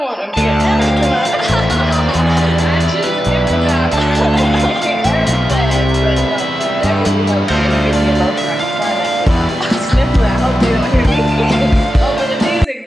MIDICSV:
0, 0, Header, 1, 5, 480
1, 0, Start_track
1, 0, Tempo, 446097
1, 395, Time_signature, 4, 2, 24, 8
1, 13605, End_track
2, 0, Start_track
2, 0, Title_t, "Lead electric guitar"
2, 0, Program_c, 0, 29
2, 363, Note_on_c, 0, 81, 83
2, 854, Note_on_c, 0, 77, 78
2, 873, Note_off_c, 0, 81, 0
2, 1308, Note_off_c, 0, 77, 0
2, 1321, Note_on_c, 0, 77, 73
2, 1583, Note_off_c, 0, 77, 0
2, 1587, Note_on_c, 0, 76, 70
2, 2068, Note_off_c, 0, 76, 0
2, 2072, Note_on_c, 0, 74, 69
2, 2779, Note_off_c, 0, 74, 0
2, 2791, Note_on_c, 0, 74, 79
2, 3266, Note_on_c, 0, 71, 66
2, 3286, Note_off_c, 0, 74, 0
2, 3946, Note_off_c, 0, 71, 0
2, 4234, Note_on_c, 0, 81, 82
2, 4679, Note_off_c, 0, 81, 0
2, 4703, Note_on_c, 0, 77, 85
2, 5179, Note_off_c, 0, 77, 0
2, 5192, Note_on_c, 0, 77, 77
2, 5414, Note_off_c, 0, 77, 0
2, 5435, Note_on_c, 0, 76, 80
2, 5906, Note_off_c, 0, 76, 0
2, 5919, Note_on_c, 0, 76, 72
2, 7310, Note_off_c, 0, 76, 0
2, 8062, Note_on_c, 0, 72, 65
2, 8542, Note_on_c, 0, 74, 81
2, 8559, Note_off_c, 0, 72, 0
2, 8991, Note_off_c, 0, 74, 0
2, 9016, Note_on_c, 0, 76, 86
2, 9246, Note_off_c, 0, 76, 0
2, 9250, Note_on_c, 0, 77, 93
2, 9935, Note_off_c, 0, 77, 0
2, 10000, Note_on_c, 0, 74, 72
2, 10441, Note_off_c, 0, 74, 0
2, 11921, Note_on_c, 0, 81, 103
2, 12362, Note_off_c, 0, 81, 0
2, 12399, Note_on_c, 0, 77, 83
2, 12842, Note_off_c, 0, 77, 0
2, 12858, Note_on_c, 0, 74, 70
2, 13094, Note_on_c, 0, 72, 72
2, 13112, Note_off_c, 0, 74, 0
2, 13325, Note_off_c, 0, 72, 0
2, 13338, Note_on_c, 0, 74, 70
2, 13593, Note_off_c, 0, 74, 0
2, 13605, End_track
3, 0, Start_track
3, 0, Title_t, "Overdriven electric guitar"
3, 0, Program_c, 1, 29
3, 402, Note_on_c, 1, 50, 59
3, 642, Note_on_c, 1, 57, 52
3, 871, Note_on_c, 1, 60, 56
3, 1114, Note_on_c, 1, 65, 59
3, 1337, Note_off_c, 1, 57, 0
3, 1350, Note_on_c, 1, 57, 58
3, 1586, Note_off_c, 1, 60, 0
3, 1597, Note_off_c, 1, 50, 0
3, 1599, Note_on_c, 1, 60, 52
3, 1822, Note_off_c, 1, 65, 0
3, 1835, Note_on_c, 1, 65, 65
3, 2072, Note_off_c, 1, 60, 0
3, 2085, Note_on_c, 1, 60, 59
3, 2311, Note_off_c, 1, 57, 0
3, 2313, Note_on_c, 1, 40, 54
3, 2314, Note_off_c, 1, 65, 0
3, 2319, Note_off_c, 1, 60, 0
3, 2557, Note_on_c, 1, 55, 52
3, 2794, Note_on_c, 1, 62, 65
3, 3046, Note_on_c, 1, 64, 67
3, 3266, Note_off_c, 1, 55, 0
3, 3279, Note_on_c, 1, 55, 58
3, 3512, Note_off_c, 1, 40, 0
3, 3513, Note_off_c, 1, 62, 0
3, 3526, Note_on_c, 1, 62, 60
3, 3755, Note_off_c, 1, 64, 0
3, 3768, Note_on_c, 1, 64, 65
3, 3997, Note_off_c, 1, 62, 0
3, 4010, Note_on_c, 1, 62, 58
3, 4235, Note_off_c, 1, 55, 0
3, 4237, Note_on_c, 1, 50, 70
3, 4240, Note_off_c, 1, 62, 0
3, 4240, Note_off_c, 1, 64, 0
3, 4474, Note_on_c, 1, 57, 53
3, 4707, Note_on_c, 1, 60, 58
3, 4943, Note_on_c, 1, 65, 71
3, 5169, Note_off_c, 1, 57, 0
3, 5182, Note_on_c, 1, 57, 61
3, 5415, Note_off_c, 1, 60, 0
3, 5419, Note_on_c, 1, 60, 57
3, 5433, Note_off_c, 1, 50, 0
3, 5652, Note_off_c, 1, 65, 0
3, 5665, Note_on_c, 1, 65, 66
3, 5905, Note_off_c, 1, 57, 0
3, 5907, Note_off_c, 1, 65, 0
3, 5916, Note_on_c, 1, 48, 65
3, 6140, Note_off_c, 1, 48, 0
3, 6153, Note_on_c, 1, 48, 58
3, 6388, Note_on_c, 1, 55, 59
3, 6634, Note_off_c, 1, 60, 0
3, 6638, Note_on_c, 1, 59, 62
3, 6878, Note_on_c, 1, 64, 73
3, 7093, Note_off_c, 1, 55, 0
3, 7106, Note_on_c, 1, 55, 60
3, 7330, Note_off_c, 1, 59, 0
3, 7343, Note_on_c, 1, 59, 55
3, 7350, Note_off_c, 1, 48, 0
3, 7572, Note_off_c, 1, 64, 0
3, 7585, Note_on_c, 1, 64, 71
3, 7817, Note_off_c, 1, 59, 0
3, 7830, Note_on_c, 1, 59, 68
3, 8066, Note_off_c, 1, 55, 0
3, 8066, Note_off_c, 1, 64, 0
3, 8067, Note_on_c, 1, 50, 81
3, 8069, Note_off_c, 1, 59, 0
3, 8072, Note_on_c, 1, 57, 71
3, 8083, Note_on_c, 1, 62, 77
3, 8092, Note_on_c, 1, 65, 78
3, 8279, Note_off_c, 1, 65, 0
3, 8292, Note_on_c, 1, 65, 52
3, 8296, Note_off_c, 1, 57, 0
3, 8302, Note_off_c, 1, 62, 0
3, 8306, Note_on_c, 1, 62, 56
3, 8309, Note_on_c, 1, 57, 53
3, 8515, Note_off_c, 1, 50, 0
3, 8524, Note_off_c, 1, 57, 0
3, 8528, Note_on_c, 1, 50, 64
3, 8536, Note_on_c, 1, 57, 68
3, 8537, Note_off_c, 1, 65, 0
3, 8542, Note_off_c, 1, 62, 0
3, 8546, Note_on_c, 1, 62, 76
3, 8550, Note_on_c, 1, 65, 71
3, 9242, Note_off_c, 1, 65, 0
3, 9254, Note_off_c, 1, 57, 0
3, 9254, Note_off_c, 1, 62, 0
3, 9255, Note_on_c, 1, 65, 67
3, 9258, Note_on_c, 1, 62, 51
3, 9267, Note_on_c, 1, 57, 50
3, 9490, Note_off_c, 1, 50, 0
3, 9492, Note_off_c, 1, 57, 0
3, 9503, Note_on_c, 1, 50, 83
3, 9505, Note_off_c, 1, 62, 0
3, 9505, Note_on_c, 1, 57, 84
3, 9507, Note_off_c, 1, 65, 0
3, 9509, Note_on_c, 1, 62, 97
3, 9520, Note_on_c, 1, 65, 93
3, 9717, Note_off_c, 1, 65, 0
3, 9730, Note_on_c, 1, 65, 64
3, 9738, Note_off_c, 1, 62, 0
3, 9742, Note_on_c, 1, 62, 56
3, 9743, Note_off_c, 1, 57, 0
3, 9756, Note_on_c, 1, 57, 55
3, 9962, Note_off_c, 1, 50, 0
3, 9964, Note_off_c, 1, 65, 0
3, 9965, Note_on_c, 1, 40, 71
3, 9967, Note_on_c, 1, 52, 84
3, 9968, Note_off_c, 1, 57, 0
3, 9968, Note_on_c, 1, 47, 79
3, 9972, Note_on_c, 1, 55, 78
3, 9976, Note_off_c, 1, 62, 0
3, 9980, Note_on_c, 1, 59, 97
3, 9984, Note_on_c, 1, 64, 97
3, 10190, Note_off_c, 1, 64, 0
3, 10203, Note_off_c, 1, 59, 0
3, 10203, Note_on_c, 1, 64, 57
3, 10208, Note_off_c, 1, 55, 0
3, 10214, Note_off_c, 1, 52, 0
3, 10216, Note_on_c, 1, 59, 62
3, 10221, Note_on_c, 1, 55, 57
3, 10227, Note_on_c, 1, 52, 45
3, 10439, Note_off_c, 1, 52, 0
3, 10452, Note_on_c, 1, 52, 67
3, 10454, Note_off_c, 1, 55, 0
3, 10455, Note_off_c, 1, 59, 0
3, 10456, Note_off_c, 1, 40, 0
3, 10457, Note_off_c, 1, 47, 0
3, 10466, Note_off_c, 1, 64, 0
3, 10467, Note_on_c, 1, 55, 69
3, 10468, Note_on_c, 1, 59, 76
3, 10479, Note_on_c, 1, 64, 67
3, 11165, Note_off_c, 1, 64, 0
3, 11175, Note_off_c, 1, 59, 0
3, 11178, Note_on_c, 1, 64, 57
3, 11179, Note_off_c, 1, 55, 0
3, 11186, Note_off_c, 1, 52, 0
3, 11188, Note_on_c, 1, 59, 53
3, 11192, Note_on_c, 1, 55, 52
3, 11199, Note_on_c, 1, 52, 48
3, 11412, Note_off_c, 1, 52, 0
3, 11417, Note_off_c, 1, 55, 0
3, 11418, Note_on_c, 1, 40, 87
3, 11419, Note_off_c, 1, 59, 0
3, 11424, Note_off_c, 1, 64, 0
3, 11425, Note_on_c, 1, 52, 90
3, 11426, Note_on_c, 1, 47, 82
3, 11430, Note_on_c, 1, 55, 95
3, 11432, Note_on_c, 1, 59, 91
3, 11437, Note_on_c, 1, 64, 103
3, 11639, Note_off_c, 1, 64, 0
3, 11645, Note_off_c, 1, 59, 0
3, 11652, Note_off_c, 1, 55, 0
3, 11652, Note_on_c, 1, 64, 66
3, 11656, Note_off_c, 1, 52, 0
3, 11658, Note_on_c, 1, 59, 59
3, 11665, Note_on_c, 1, 55, 64
3, 11669, Note_on_c, 1, 52, 60
3, 11884, Note_off_c, 1, 52, 0
3, 11886, Note_off_c, 1, 64, 0
3, 11888, Note_on_c, 1, 50, 76
3, 11889, Note_off_c, 1, 40, 0
3, 11889, Note_off_c, 1, 59, 0
3, 11892, Note_off_c, 1, 55, 0
3, 11893, Note_off_c, 1, 47, 0
3, 11896, Note_on_c, 1, 57, 82
3, 11899, Note_on_c, 1, 62, 81
3, 11904, Note_on_c, 1, 65, 91
3, 12133, Note_off_c, 1, 65, 0
3, 12143, Note_off_c, 1, 62, 0
3, 12146, Note_on_c, 1, 65, 62
3, 12154, Note_off_c, 1, 57, 0
3, 12156, Note_on_c, 1, 62, 52
3, 12167, Note_on_c, 1, 57, 44
3, 12357, Note_off_c, 1, 50, 0
3, 12366, Note_off_c, 1, 57, 0
3, 12368, Note_off_c, 1, 62, 0
3, 12369, Note_on_c, 1, 50, 72
3, 12379, Note_on_c, 1, 57, 75
3, 12381, Note_off_c, 1, 65, 0
3, 12381, Note_on_c, 1, 62, 76
3, 12394, Note_on_c, 1, 65, 74
3, 13088, Note_off_c, 1, 65, 0
3, 13096, Note_off_c, 1, 62, 0
3, 13101, Note_on_c, 1, 65, 67
3, 13104, Note_off_c, 1, 57, 0
3, 13109, Note_on_c, 1, 62, 58
3, 13116, Note_on_c, 1, 57, 48
3, 13331, Note_off_c, 1, 50, 0
3, 13342, Note_off_c, 1, 57, 0
3, 13344, Note_on_c, 1, 50, 80
3, 13348, Note_off_c, 1, 62, 0
3, 13352, Note_off_c, 1, 65, 0
3, 13355, Note_on_c, 1, 57, 83
3, 13361, Note_on_c, 1, 62, 87
3, 13365, Note_on_c, 1, 65, 94
3, 13574, Note_off_c, 1, 50, 0
3, 13579, Note_off_c, 1, 57, 0
3, 13579, Note_off_c, 1, 65, 0
3, 13581, Note_off_c, 1, 62, 0
3, 13605, End_track
4, 0, Start_track
4, 0, Title_t, "Picked electric bass"
4, 0, Program_c, 2, 34
4, 399, Note_on_c, 2, 38, 70
4, 1184, Note_off_c, 2, 38, 0
4, 1609, Note_on_c, 2, 33, 78
4, 1799, Note_off_c, 2, 33, 0
4, 1844, Note_on_c, 2, 39, 84
4, 2233, Note_off_c, 2, 39, 0
4, 2315, Note_on_c, 2, 40, 77
4, 3101, Note_off_c, 2, 40, 0
4, 3514, Note_on_c, 2, 35, 79
4, 3710, Note_off_c, 2, 35, 0
4, 3766, Note_on_c, 2, 40, 89
4, 4154, Note_off_c, 2, 40, 0
4, 4227, Note_on_c, 2, 38, 71
4, 5015, Note_off_c, 2, 38, 0
4, 5436, Note_on_c, 2, 33, 78
4, 5630, Note_off_c, 2, 33, 0
4, 5679, Note_on_c, 2, 35, 98
4, 5872, Note_off_c, 2, 35, 0
4, 5923, Note_on_c, 2, 36, 84
4, 6704, Note_off_c, 2, 36, 0
4, 7362, Note_on_c, 2, 43, 76
4, 7553, Note_off_c, 2, 43, 0
4, 7599, Note_on_c, 2, 43, 89
4, 7988, Note_off_c, 2, 43, 0
4, 8073, Note_on_c, 2, 38, 83
4, 8858, Note_off_c, 2, 38, 0
4, 9975, Note_on_c, 2, 40, 85
4, 10176, Note_off_c, 2, 40, 0
4, 10685, Note_on_c, 2, 35, 98
4, 10891, Note_off_c, 2, 35, 0
4, 10924, Note_on_c, 2, 35, 80
4, 11623, Note_off_c, 2, 35, 0
4, 11773, Note_on_c, 2, 40, 68
4, 11878, Note_off_c, 2, 40, 0
4, 11892, Note_on_c, 2, 38, 79
4, 12687, Note_off_c, 2, 38, 0
4, 13605, End_track
5, 0, Start_track
5, 0, Title_t, "Drums"
5, 398, Note_on_c, 9, 42, 69
5, 506, Note_off_c, 9, 42, 0
5, 643, Note_on_c, 9, 42, 51
5, 751, Note_off_c, 9, 42, 0
5, 876, Note_on_c, 9, 42, 76
5, 983, Note_off_c, 9, 42, 0
5, 1102, Note_on_c, 9, 42, 57
5, 1209, Note_off_c, 9, 42, 0
5, 1344, Note_on_c, 9, 42, 74
5, 1452, Note_off_c, 9, 42, 0
5, 1590, Note_on_c, 9, 42, 57
5, 1698, Note_off_c, 9, 42, 0
5, 1825, Note_on_c, 9, 42, 72
5, 1933, Note_off_c, 9, 42, 0
5, 2067, Note_on_c, 9, 42, 58
5, 2175, Note_off_c, 9, 42, 0
5, 2297, Note_on_c, 9, 42, 64
5, 2404, Note_off_c, 9, 42, 0
5, 2546, Note_on_c, 9, 42, 46
5, 2654, Note_off_c, 9, 42, 0
5, 2778, Note_on_c, 9, 42, 76
5, 2885, Note_off_c, 9, 42, 0
5, 3013, Note_on_c, 9, 42, 52
5, 3121, Note_off_c, 9, 42, 0
5, 3253, Note_on_c, 9, 42, 65
5, 3360, Note_off_c, 9, 42, 0
5, 3489, Note_on_c, 9, 42, 48
5, 3597, Note_off_c, 9, 42, 0
5, 3731, Note_on_c, 9, 42, 67
5, 3838, Note_off_c, 9, 42, 0
5, 3964, Note_on_c, 9, 42, 54
5, 4071, Note_off_c, 9, 42, 0
5, 4210, Note_on_c, 9, 42, 65
5, 4318, Note_off_c, 9, 42, 0
5, 4463, Note_on_c, 9, 42, 51
5, 4571, Note_off_c, 9, 42, 0
5, 4704, Note_on_c, 9, 42, 65
5, 4812, Note_off_c, 9, 42, 0
5, 4942, Note_on_c, 9, 42, 49
5, 5049, Note_off_c, 9, 42, 0
5, 5180, Note_on_c, 9, 42, 66
5, 5287, Note_off_c, 9, 42, 0
5, 5423, Note_on_c, 9, 42, 60
5, 5531, Note_off_c, 9, 42, 0
5, 5664, Note_on_c, 9, 42, 80
5, 5772, Note_off_c, 9, 42, 0
5, 5911, Note_on_c, 9, 42, 56
5, 6019, Note_off_c, 9, 42, 0
5, 6143, Note_on_c, 9, 42, 78
5, 6251, Note_off_c, 9, 42, 0
5, 6391, Note_on_c, 9, 42, 51
5, 6499, Note_off_c, 9, 42, 0
5, 6630, Note_on_c, 9, 42, 67
5, 6738, Note_off_c, 9, 42, 0
5, 6865, Note_on_c, 9, 42, 53
5, 6973, Note_off_c, 9, 42, 0
5, 7106, Note_on_c, 9, 42, 64
5, 7214, Note_off_c, 9, 42, 0
5, 7348, Note_on_c, 9, 42, 53
5, 7456, Note_off_c, 9, 42, 0
5, 7585, Note_on_c, 9, 42, 78
5, 7692, Note_off_c, 9, 42, 0
5, 7824, Note_on_c, 9, 42, 46
5, 7932, Note_off_c, 9, 42, 0
5, 8050, Note_on_c, 9, 49, 77
5, 8157, Note_off_c, 9, 49, 0
5, 8287, Note_on_c, 9, 46, 40
5, 8395, Note_off_c, 9, 46, 0
5, 8527, Note_on_c, 9, 46, 58
5, 8634, Note_off_c, 9, 46, 0
5, 8770, Note_on_c, 9, 46, 43
5, 8877, Note_off_c, 9, 46, 0
5, 9009, Note_on_c, 9, 46, 61
5, 9116, Note_off_c, 9, 46, 0
5, 9243, Note_on_c, 9, 46, 51
5, 9351, Note_off_c, 9, 46, 0
5, 9486, Note_on_c, 9, 46, 56
5, 9594, Note_off_c, 9, 46, 0
5, 9730, Note_on_c, 9, 46, 47
5, 9838, Note_off_c, 9, 46, 0
5, 9970, Note_on_c, 9, 36, 94
5, 9974, Note_on_c, 9, 46, 65
5, 10078, Note_off_c, 9, 36, 0
5, 10081, Note_off_c, 9, 46, 0
5, 10207, Note_on_c, 9, 46, 41
5, 10315, Note_off_c, 9, 46, 0
5, 10438, Note_on_c, 9, 46, 65
5, 10450, Note_on_c, 9, 38, 97
5, 10545, Note_off_c, 9, 46, 0
5, 10557, Note_off_c, 9, 38, 0
5, 10682, Note_on_c, 9, 46, 44
5, 10687, Note_on_c, 9, 36, 68
5, 10790, Note_off_c, 9, 46, 0
5, 10795, Note_off_c, 9, 36, 0
5, 10912, Note_on_c, 9, 46, 57
5, 10925, Note_on_c, 9, 36, 92
5, 11019, Note_off_c, 9, 46, 0
5, 11033, Note_off_c, 9, 36, 0
5, 11167, Note_on_c, 9, 46, 45
5, 11274, Note_off_c, 9, 46, 0
5, 11407, Note_on_c, 9, 46, 57
5, 11419, Note_on_c, 9, 38, 96
5, 11515, Note_off_c, 9, 46, 0
5, 11527, Note_off_c, 9, 38, 0
5, 11645, Note_on_c, 9, 46, 45
5, 11752, Note_off_c, 9, 46, 0
5, 11769, Note_on_c, 9, 36, 67
5, 11877, Note_off_c, 9, 36, 0
5, 11884, Note_on_c, 9, 46, 58
5, 11889, Note_on_c, 9, 36, 80
5, 11991, Note_off_c, 9, 46, 0
5, 11997, Note_off_c, 9, 36, 0
5, 12131, Note_on_c, 9, 46, 34
5, 12239, Note_off_c, 9, 46, 0
5, 12365, Note_on_c, 9, 46, 54
5, 12377, Note_on_c, 9, 38, 101
5, 12472, Note_off_c, 9, 46, 0
5, 12484, Note_off_c, 9, 38, 0
5, 12616, Note_on_c, 9, 36, 70
5, 12616, Note_on_c, 9, 46, 46
5, 12628, Note_on_c, 9, 38, 25
5, 12724, Note_off_c, 9, 36, 0
5, 12724, Note_off_c, 9, 46, 0
5, 12736, Note_off_c, 9, 38, 0
5, 12858, Note_on_c, 9, 36, 93
5, 12862, Note_on_c, 9, 46, 58
5, 12966, Note_off_c, 9, 36, 0
5, 12969, Note_off_c, 9, 46, 0
5, 13100, Note_on_c, 9, 46, 46
5, 13208, Note_off_c, 9, 46, 0
5, 13341, Note_on_c, 9, 46, 64
5, 13353, Note_on_c, 9, 38, 104
5, 13449, Note_off_c, 9, 46, 0
5, 13460, Note_off_c, 9, 38, 0
5, 13605, End_track
0, 0, End_of_file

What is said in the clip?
want to be an astronaut." I choose a different job every every class, but no, that really helps me and it gives me emotion. I be trying not to um, be sniffling. I hope they don't hear me over the music,